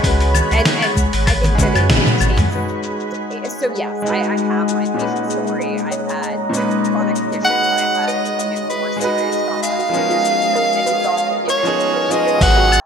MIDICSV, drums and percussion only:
0, 0, Header, 1, 2, 480
1, 0, Start_track
1, 0, Tempo, 618557
1, 29, Time_signature, 4, 2, 24, 8
1, 9933, End_track
2, 0, Start_track
2, 0, Title_t, "Drums"
2, 28, Note_on_c, 9, 36, 110
2, 31, Note_on_c, 9, 46, 68
2, 35, Note_on_c, 9, 82, 41
2, 106, Note_off_c, 9, 36, 0
2, 108, Note_off_c, 9, 46, 0
2, 113, Note_off_c, 9, 82, 0
2, 159, Note_on_c, 9, 46, 31
2, 163, Note_on_c, 9, 82, 28
2, 236, Note_off_c, 9, 46, 0
2, 241, Note_off_c, 9, 82, 0
2, 268, Note_on_c, 9, 75, 80
2, 269, Note_on_c, 9, 64, 76
2, 273, Note_on_c, 9, 82, 73
2, 346, Note_off_c, 9, 75, 0
2, 347, Note_off_c, 9, 64, 0
2, 350, Note_off_c, 9, 82, 0
2, 399, Note_on_c, 9, 46, 31
2, 403, Note_on_c, 9, 82, 31
2, 476, Note_off_c, 9, 46, 0
2, 481, Note_off_c, 9, 82, 0
2, 508, Note_on_c, 9, 38, 100
2, 508, Note_on_c, 9, 46, 68
2, 512, Note_on_c, 9, 82, 41
2, 585, Note_off_c, 9, 38, 0
2, 585, Note_off_c, 9, 46, 0
2, 590, Note_off_c, 9, 82, 0
2, 639, Note_on_c, 9, 46, 47
2, 639, Note_on_c, 9, 75, 83
2, 644, Note_on_c, 9, 82, 31
2, 717, Note_off_c, 9, 46, 0
2, 717, Note_off_c, 9, 75, 0
2, 722, Note_off_c, 9, 82, 0
2, 741, Note_on_c, 9, 63, 70
2, 748, Note_on_c, 9, 36, 57
2, 753, Note_on_c, 9, 82, 72
2, 819, Note_off_c, 9, 63, 0
2, 826, Note_off_c, 9, 36, 0
2, 831, Note_off_c, 9, 82, 0
2, 878, Note_on_c, 9, 46, 46
2, 882, Note_on_c, 9, 82, 29
2, 955, Note_off_c, 9, 46, 0
2, 960, Note_off_c, 9, 82, 0
2, 987, Note_on_c, 9, 46, 69
2, 987, Note_on_c, 9, 75, 76
2, 988, Note_on_c, 9, 36, 108
2, 992, Note_on_c, 9, 82, 43
2, 1065, Note_off_c, 9, 36, 0
2, 1065, Note_off_c, 9, 46, 0
2, 1065, Note_off_c, 9, 75, 0
2, 1069, Note_off_c, 9, 82, 0
2, 1114, Note_on_c, 9, 64, 95
2, 1120, Note_on_c, 9, 46, 29
2, 1125, Note_on_c, 9, 82, 28
2, 1192, Note_off_c, 9, 64, 0
2, 1198, Note_off_c, 9, 46, 0
2, 1202, Note_off_c, 9, 82, 0
2, 1225, Note_on_c, 9, 63, 71
2, 1228, Note_on_c, 9, 36, 93
2, 1230, Note_on_c, 9, 48, 58
2, 1234, Note_on_c, 9, 82, 77
2, 1302, Note_off_c, 9, 63, 0
2, 1305, Note_off_c, 9, 36, 0
2, 1307, Note_off_c, 9, 48, 0
2, 1312, Note_off_c, 9, 82, 0
2, 1362, Note_on_c, 9, 46, 30
2, 1362, Note_on_c, 9, 75, 81
2, 1366, Note_on_c, 9, 82, 28
2, 1439, Note_off_c, 9, 46, 0
2, 1439, Note_off_c, 9, 75, 0
2, 1444, Note_off_c, 9, 82, 0
2, 1471, Note_on_c, 9, 38, 101
2, 1471, Note_on_c, 9, 46, 73
2, 1471, Note_on_c, 9, 47, 78
2, 1476, Note_on_c, 9, 82, 43
2, 1549, Note_off_c, 9, 38, 0
2, 1549, Note_off_c, 9, 46, 0
2, 1549, Note_off_c, 9, 47, 0
2, 1553, Note_off_c, 9, 82, 0
2, 1601, Note_on_c, 9, 46, 30
2, 1601, Note_on_c, 9, 47, 69
2, 1606, Note_on_c, 9, 82, 29
2, 1679, Note_off_c, 9, 46, 0
2, 1679, Note_off_c, 9, 47, 0
2, 1683, Note_off_c, 9, 82, 0
2, 1707, Note_on_c, 9, 63, 64
2, 1711, Note_on_c, 9, 75, 76
2, 1715, Note_on_c, 9, 82, 68
2, 1784, Note_off_c, 9, 63, 0
2, 1788, Note_off_c, 9, 75, 0
2, 1793, Note_off_c, 9, 82, 0
2, 1836, Note_on_c, 9, 64, 84
2, 1839, Note_on_c, 9, 63, 56
2, 1844, Note_on_c, 9, 45, 75
2, 1844, Note_on_c, 9, 46, 30
2, 1848, Note_on_c, 9, 82, 30
2, 1914, Note_off_c, 9, 64, 0
2, 1917, Note_off_c, 9, 63, 0
2, 1921, Note_off_c, 9, 45, 0
2, 1921, Note_off_c, 9, 46, 0
2, 1926, Note_off_c, 9, 82, 0
2, 1956, Note_on_c, 9, 82, 35
2, 2034, Note_off_c, 9, 82, 0
2, 2084, Note_on_c, 9, 82, 24
2, 2162, Note_off_c, 9, 82, 0
2, 2196, Note_on_c, 9, 82, 65
2, 2274, Note_off_c, 9, 82, 0
2, 2327, Note_on_c, 9, 82, 27
2, 2405, Note_off_c, 9, 82, 0
2, 2437, Note_on_c, 9, 82, 38
2, 2514, Note_off_c, 9, 82, 0
2, 2565, Note_on_c, 9, 82, 28
2, 2643, Note_off_c, 9, 82, 0
2, 2674, Note_on_c, 9, 82, 64
2, 2752, Note_off_c, 9, 82, 0
2, 2807, Note_on_c, 9, 82, 27
2, 2884, Note_off_c, 9, 82, 0
2, 2915, Note_on_c, 9, 82, 37
2, 2992, Note_off_c, 9, 82, 0
2, 3152, Note_on_c, 9, 82, 69
2, 3230, Note_off_c, 9, 82, 0
2, 3283, Note_on_c, 9, 82, 26
2, 3361, Note_off_c, 9, 82, 0
2, 3395, Note_on_c, 9, 82, 38
2, 3472, Note_off_c, 9, 82, 0
2, 3634, Note_on_c, 9, 82, 66
2, 3712, Note_off_c, 9, 82, 0
2, 3764, Note_on_c, 9, 82, 26
2, 3842, Note_off_c, 9, 82, 0
2, 3874, Note_on_c, 9, 82, 37
2, 3952, Note_off_c, 9, 82, 0
2, 4003, Note_on_c, 9, 82, 25
2, 4081, Note_off_c, 9, 82, 0
2, 4113, Note_on_c, 9, 82, 68
2, 4191, Note_off_c, 9, 82, 0
2, 4245, Note_on_c, 9, 82, 28
2, 4323, Note_off_c, 9, 82, 0
2, 4354, Note_on_c, 9, 82, 37
2, 4432, Note_off_c, 9, 82, 0
2, 4483, Note_on_c, 9, 82, 27
2, 4561, Note_off_c, 9, 82, 0
2, 4592, Note_on_c, 9, 82, 71
2, 4669, Note_off_c, 9, 82, 0
2, 4725, Note_on_c, 9, 82, 29
2, 4802, Note_off_c, 9, 82, 0
2, 4834, Note_on_c, 9, 82, 39
2, 4911, Note_off_c, 9, 82, 0
2, 5073, Note_on_c, 9, 82, 73
2, 5151, Note_off_c, 9, 82, 0
2, 5204, Note_on_c, 9, 82, 29
2, 5282, Note_off_c, 9, 82, 0
2, 5312, Note_on_c, 9, 82, 40
2, 5389, Note_off_c, 9, 82, 0
2, 5553, Note_on_c, 9, 82, 64
2, 5630, Note_off_c, 9, 82, 0
2, 5682, Note_on_c, 9, 82, 28
2, 5760, Note_off_c, 9, 82, 0
2, 5794, Note_on_c, 9, 82, 40
2, 5872, Note_off_c, 9, 82, 0
2, 5925, Note_on_c, 9, 82, 29
2, 6002, Note_off_c, 9, 82, 0
2, 6035, Note_on_c, 9, 82, 66
2, 6113, Note_off_c, 9, 82, 0
2, 6165, Note_on_c, 9, 82, 31
2, 6243, Note_off_c, 9, 82, 0
2, 6274, Note_on_c, 9, 82, 41
2, 6351, Note_off_c, 9, 82, 0
2, 6404, Note_on_c, 9, 82, 31
2, 6481, Note_off_c, 9, 82, 0
2, 6513, Note_on_c, 9, 82, 73
2, 6590, Note_off_c, 9, 82, 0
2, 6642, Note_on_c, 9, 82, 31
2, 6720, Note_off_c, 9, 82, 0
2, 6751, Note_on_c, 9, 82, 40
2, 6829, Note_off_c, 9, 82, 0
2, 6990, Note_on_c, 9, 82, 73
2, 7068, Note_off_c, 9, 82, 0
2, 7122, Note_on_c, 9, 82, 31
2, 7200, Note_off_c, 9, 82, 0
2, 7233, Note_on_c, 9, 82, 42
2, 7311, Note_off_c, 9, 82, 0
2, 7473, Note_on_c, 9, 82, 74
2, 7551, Note_off_c, 9, 82, 0
2, 7602, Note_on_c, 9, 82, 28
2, 7680, Note_off_c, 9, 82, 0
2, 7712, Note_on_c, 9, 82, 40
2, 7790, Note_off_c, 9, 82, 0
2, 7842, Note_on_c, 9, 82, 28
2, 7920, Note_off_c, 9, 82, 0
2, 7952, Note_on_c, 9, 82, 69
2, 8030, Note_off_c, 9, 82, 0
2, 8083, Note_on_c, 9, 82, 31
2, 8160, Note_off_c, 9, 82, 0
2, 8193, Note_on_c, 9, 82, 41
2, 8271, Note_off_c, 9, 82, 0
2, 8322, Note_on_c, 9, 82, 28
2, 8400, Note_off_c, 9, 82, 0
2, 8432, Note_on_c, 9, 82, 70
2, 8510, Note_off_c, 9, 82, 0
2, 8563, Note_on_c, 9, 82, 28
2, 8640, Note_off_c, 9, 82, 0
2, 8673, Note_on_c, 9, 82, 43
2, 8751, Note_off_c, 9, 82, 0
2, 8914, Note_on_c, 9, 82, 73
2, 8992, Note_off_c, 9, 82, 0
2, 9044, Note_on_c, 9, 82, 31
2, 9121, Note_off_c, 9, 82, 0
2, 9157, Note_on_c, 9, 82, 40
2, 9235, Note_off_c, 9, 82, 0
2, 9397, Note_on_c, 9, 82, 72
2, 9475, Note_off_c, 9, 82, 0
2, 9527, Note_on_c, 9, 82, 29
2, 9604, Note_off_c, 9, 82, 0
2, 9630, Note_on_c, 9, 36, 120
2, 9633, Note_on_c, 9, 46, 67
2, 9633, Note_on_c, 9, 49, 100
2, 9637, Note_on_c, 9, 82, 42
2, 9707, Note_off_c, 9, 36, 0
2, 9710, Note_off_c, 9, 46, 0
2, 9710, Note_off_c, 9, 49, 0
2, 9715, Note_off_c, 9, 82, 0
2, 9871, Note_on_c, 9, 75, 74
2, 9876, Note_on_c, 9, 82, 79
2, 9933, Note_off_c, 9, 75, 0
2, 9933, Note_off_c, 9, 82, 0
2, 9933, End_track
0, 0, End_of_file